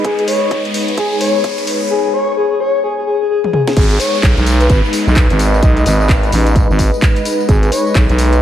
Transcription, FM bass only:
3.77 G#1
4.23 B1
4.37 B1
4.70 G#1
5.07 B1
5.30 G#1
5.63 B1
5.86 G#1
6.32 A1
6.70 G#1
7.49 G#1
7.95 B1
8.09 B1

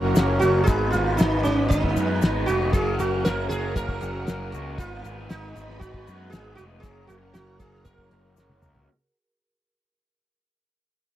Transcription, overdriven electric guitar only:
Already playing: F#3 A#3 C#4 F#4 A#4
0.16 A#3 C#4 F#4 A#4
0.41 C#4 F#4 A#4
0.67 G#3 B3 D#4 B4
0.92 B3 D#4 B4
1.17 G#3 B3 D#4 B4
1.69 G#3 B3 D#4 B4
1.95 B3 D#4 B4
2.21 G#3 B3 D#4 B4
2.47 B3 D#4 B4
2.72 F#3 A#3 C#4 F#4 A#4
2.98 C#4 F#4 A#4
3.23 A#3 C#4 F#4 A#4
3.74 F#3 A#3 C#4 F#4 A#4
4.00 C#4 F#4 A#4
4.26 A#3 C#4 F#4 A#4
4.52 C#4 F#4 A#4
4.77 G#3 B3 D#4 B4
5.03 B3 D#4 B4
5.29 G#3 B3 D#4 B4
5.81 G#3 B3 D#4 B4
6.06 B3 D#4 B4
6.32 G#3 B3 D#4 B4
6.57 B3 D#4 B4
6.82 F#3 A#3 C#4 F#4 A#4
7.08 C#4 F#4 A#4
7.34 A#3 C#4 F#4 A#4
7.85 F#3 A#3 C#4 F#4 A#4
8.10 C#4 F#4 A#4
8.36 A#3 C#4 F#4 A#4
8.62 C#4 F#4 A#4

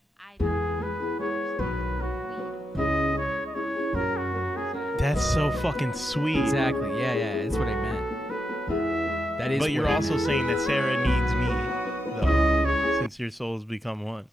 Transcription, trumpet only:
0.42 G#4
0.82 B4
1.20 C#5
1.60 B4
2.01 F#4
2.79 D#5
3.18 C#5
3.47 D#5
3.54 C#5
3.95 A#4
4.17 F#4
4.57 G#4
4.75 A#4
5.15 D#5
5.57 B4
5.97 B4
6.35 G#4
6.57 C#5
6.63 D#5
6.72 C#5
6.80 D#5
6.89 C#5
7.54 F#4
7.92 A4
8.30 B4
8.70 E5
9.87 G#4
10.09 A4
10.25 B4
10.67 C#5
11.07 B4
11.48 F#4
12.26 D#5
12.65 C#5
13.02 C#5

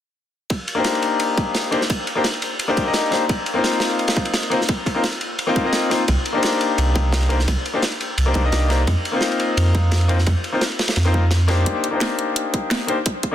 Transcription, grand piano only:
0.75 A#3 D4 D#4 G4
0.80 C5
1.71 A#3 D4 D#4 G4 C5
2.15 A#3 D4 D#4 G4 C5
2.68 A#3 D4 D#4 G4 C5
2.85 A#3 D4 D#4 G4 D#5
3.11 A#3 D4 D#4 G4 C5
3.54 A#3 C4 D#4 F4
3.58 C5
4.50 A#3 C4 D#4 F4 C5
4.95 A#3 C4 D#4 F4 C5
5.47 A#3 C4 D#4 F4 C5
5.64 A#3 C4 D#4 F4 D#5
5.90 A#3 C4 D#4 F4 C5
6.33 A#3 D4 D#4 G4
6.38 C5
7.29 A#3 D4 D#4 G4 C5
7.73 A#3 D4 D#4 G4 C5
8.26 A#3 D4 D#4 G4 C5
8.43 A#3 D4 D#4 G4 D#5
8.69 A#3 D4 D#4 G4 C5
9.12 A#3 C4 D#4 F4
9.17 C5
10.08 A#3 C4 D#4 F4 C5
10.52 A#3 C4 D#4 F4 C5
11.05 A#3 C4 D#4 F4 C5
11.48 A#3 D4 D#4 G4 C5
11.91 A#3 D4 D#4 G4
11.96 C5
12.87 A#3 D4 D#4 G4 C5
13.31 A#3

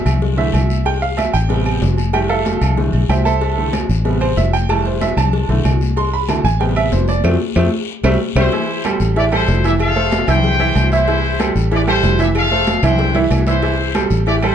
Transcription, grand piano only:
Already playing: E5
0.37 D3 E3 A3 E5
0.86 G5
1.02 F5
1.18 E5
1.34 G5
1.49 C3 G3 B3
2.13 E3 G3 A3 G4 G5
2.29 A4 E5 F5 A5
2.77 D3 E3 A3
3.10 G4 C5 E5 G5
3.25 A4 C5 E5 A5
3.57 D3 E3 A3
4.05 C3 G3 B3
4.21 C5
4.37 E5
4.53 G5
4.69 E3 G3 A3 A5
4.86 C5
5.01 E5
5.17 A5
5.49 D3 E3 A3
5.97 C6
6.13 B5
6.29 D3 E3 A3 A5
6.45 G#5
6.60 C3 G3 B3 G5
6.77 E5
6.92 C5
7.09 D5
7.24 F3 A3 C4
7.56 F3 A3 C4
8.04 G3 A3 C4
8.36 G3 A3 C4
8.52 E3 E4 E5
8.85 G3 G4 A4
9.16 E3 E4 E5
9.32 G3 G4 A4
9.64 E3 E4 E5
9.96 A3 A4 C5
10.28 E3 E4 E5
10.59 E3 E4 E5
10.92 E3 E4 E5
11.08 E3 E4 E5
11.40 G3 G4 A4
11.72 E3 E4 E5
11.87 G3 G4 A4
12.19 E3 E4 E5
12.51 A3 A4 C5
12.83 E3 E4 E5
13.15 E3 E4 E5
13.47 E3 E4 E5
13.62 E3 E4 E5
13.95 G3 G4 A4
14.27 E3 E4 E5
14.43 G3 G4 A4

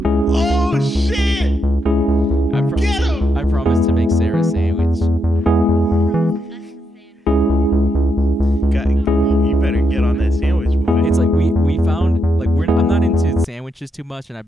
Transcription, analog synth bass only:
0.05 C#2
0.27 C#2
0.50 C#2
0.72 C#3
0.95 C#2
1.18 C#2
1.40 C#2
1.63 C#2
1.85 C#2
2.08 C#2
2.30 C#2
2.53 C#3
2.76 C#2
2.98 C#2
3.21 C#2
3.43 C#2
3.66 E2
3.88 E2
4.11 E2
4.34 E3
4.56 E2
4.79 E2
5.01 E2
5.24 E2
5.46 E2
5.69 E2
5.91 E2
6.14 E3
7.27 C#2
7.49 C#2
7.72 C#2
7.95 C#2
8.17 C#2
8.40 C#2
8.62 C#2
8.85 C#2
9.07 C#2
9.30 C#2
9.53 C#2
9.75 C#2
9.98 C#2
10.20 C#2
10.43 C#2
10.65 C#2
10.88 E2
11.10 E2
11.33 E2
11.55 E2
11.78 E2
12.01 E2
12.23 E2
12.46 E2
12.68 E2
12.91 E2
13.13 E2
13.36 E2

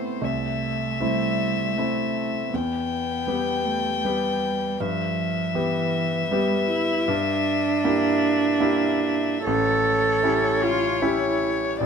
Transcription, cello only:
Already playing: B3
0.22 A3
1.01 G3
1.75 A3
2.52 B3
3.65 A3
3.97 A3
4.03 G3
4.80 F3
5.54 E3
6.31 G3
6.69 E4
7.07 D4
9.44 A4
10.63 F4
11.02 E4
11.80 C4

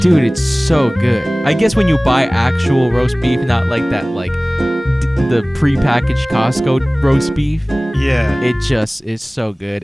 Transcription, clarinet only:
0.14 G#4
0.38 G4
0.72 A#4
0.96 C5
1.75 C#5
2.08 A#4
2.34 A#4
2.67 G#4
2.92 G4
3.09 G#4
3.14 G4
3.23 G#4
3.49 A#4
4.28 A#4
5.19 G#4
5.44 G4
5.78 A#4
6.04 C5
6.80 A#4
6.86 C5
6.95 A#4
7.69 G#4
7.94 F4

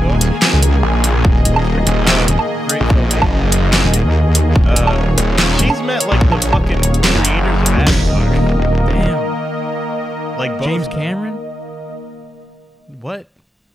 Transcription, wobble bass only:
Already playing: D#1
0.53 C#2
1.25 D#1
1.45 D#1
2.28 D#1
3.84 D#1
4.05 D#2
4.56 D#1
4.76 D#1
5.59 D#1
6.53 D#1
7.77 C#2
7.87 D#1

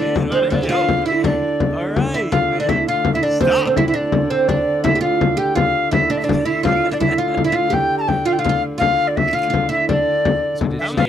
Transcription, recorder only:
Already playing: D5
0.33 C5
0.52 D5
0.70 F5
1.06 E5
1.24 D5
2.14 E5
2.31 F5
2.60 D5
2.69 E5
2.87 F5
3.13 E5
3.23 D5
3.41 C5
3.67 C5
3.76 E5
3.88 E5
3.95 D5
4.30 C5
4.48 D5
4.84 E5
5.02 F5
5.38 G5
5.55 F5
5.92 E5
6.11 D5
6.17 E5
6.23 D5
6.45 E5
6.64 F5
6.91 D5
7.00 E5
7.18 F5
7.45 E5
7.55 F5
7.73 G5
7.98 A5 A#5
8.08 G5
8.26 F5
8.32 G5
8.39 F5
8.79 F5
9.07 D5
9.16 E5
9.34 F5
9.71 E5
9.88 D5
10.79 E5
10.97 F5

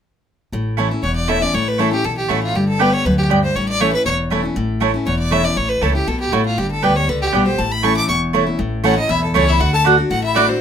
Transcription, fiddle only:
1.03 C#5
1.16 D5
1.29 E5
1.42 D5
1.54 C#5
1.68 B4
1.80 A4
1.93 G4
2.05 A4
2.18 G4
2.30 F#4
2.43 F4
2.56 G4
2.68 A4
2.81 B4
2.93 C#5
3.05 B4
3.18 G4
3.44 C5
3.55 C#5
3.69 D5
3.81 C#5
3.93 B4
4.05 C#5
5.06 C#5
5.19 D5
5.32 E5
5.44 D5
5.57 C#5
5.69 B4
5.82 A4
5.94 G4
6.07 A4
6.20 G4
6.33 F#4
6.46 F4
6.58 G4
6.71 A4
6.83 B4
6.96 C#5
7.09 B4
7.22 G4
7.46 C5
7.59 A5
7.71 B5
7.85 C#6
7.97 D6
8.09 C#6
8.85 F#5
8.98 D#5
9.10 E5
9.24 A4
9.35 C#5
9.48 E5
9.60 F#5
9.74 A5
10.11 F#5
10.24 E5
10.36 D5
10.49 C5

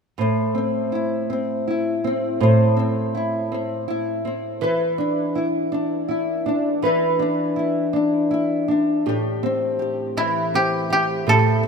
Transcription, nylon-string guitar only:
0.18 A2 C5
0.55 C4
0.92 E4
1.30 C4
1.68 E4
2.04 C4
2.40 A2 C5
2.77 C4
3.15 E4
3.52 C4
3.88 E4
4.25 C4
4.61 E3 B4
4.98 D4
5.35 E4
5.72 D4
6.09 E4
6.46 D4
6.82 E3 B4
7.19 D4
7.56 E4
7.93 D4
8.31 E4
8.68 D4
9.06 A2 G4
9.43 C4
9.79 G4
10.17 E3
10.54 C4
10.90 G4
11.27 A2 G4
11.63 C4

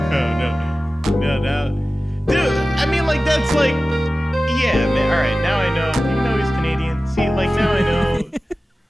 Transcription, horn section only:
Already playing: A#3 C#4 F4
2.29 A#3 D#4 G4
3.11 C#4 G4 A#4
4.34 C5
4.74 D#4 G4 C5
5.57 A#4
5.97 A#3 E4 G4
7.19 C4 D#4 G#4

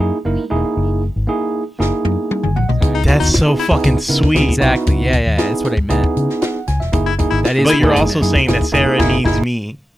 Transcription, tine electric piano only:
0.00 A#3 D#4 E4 G#4
0.25 A#3 D#4 E4 A#4
0.50 A3 D#4 E4 G#4
0.56 A#3
1.27 A#3 D#4 E4 G#4
1.79 A#3 D#4 E4 G#4
2.43 G#5
2.56 F#5
2.69 D#5
2.81 B3 D#4 E4 G#4
3.07 B3 D#4 E4 F#4
3.45 B3 D#4 E4 G#4
3.71 B3 D#4 E4 G#4
4.08 B3 D#4 E4 A#4
4.35 B3 D#4 E4 G#4
4.60 B3 D#4 E4 F#4
5.37 B3 D#4 E4 G#4
5.89 B3 D#4 E4 G#4
6.42 F#5
6.68 G#5
6.80 E5
6.92 A#3 D#4 E4 G#4
7.18 A#3 D#4 E4 G#4
7.57 A#3 D#4 E4 G#4
7.82 A#3 D#4 E4 G#4
8.21 A#3 D#4 E4 G#4
8.47 A#3 D#4 E4 G#4
8.72 A#3 D#4 E4 G#4
8.98 A#3 D#4 E4 G#4
9.24 A#3 D#4 E4 G#4

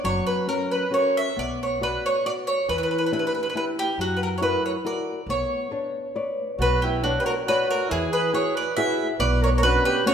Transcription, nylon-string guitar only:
0.04 F#3
0.47 C#4 F#4 A#4
0.91 C#4 F#4 A#4
1.36 B3
1.81 F#4 B4 D5
2.26 F#4 B4 D5
2.68 E3
3.12 D4 E4 G4
3.54 D4 E4 G4
3.99 F#3
4.41 E4 F#4 A#4
4.85 E4 F#4 A#4
5.29 B3
5.71 D4 B4 C#5
6.15 B4 C#5 D5
6.60 B3
7.03 B4 C#5 D5
7.48 B4 C#5 D5
7.91 E3
8.33 E4 F#4 G#4
8.77 E4 F#4 G#4
9.20 B2
9.62 B3 C#4 D4
10.06 B3 C#4 D4

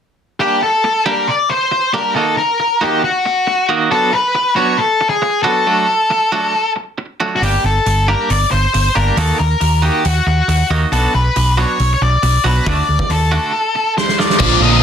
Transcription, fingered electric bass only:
7.42 G1
7.64 G1
7.86 G1
8.30 G1
8.52 G1
8.74 G1
8.96 G1
9.17 D#2
9.40 D#2
9.61 D#2
10.05 D#2
10.26 D#2
10.48 D#2
10.70 D#2
10.92 B1
11.14 B1
11.36 B1
11.80 B1
12.01 B1
12.23 B1
12.44 B1
12.66 D2
12.89 D2
13.09 D#2
14.40 A#1
14.60 A#1

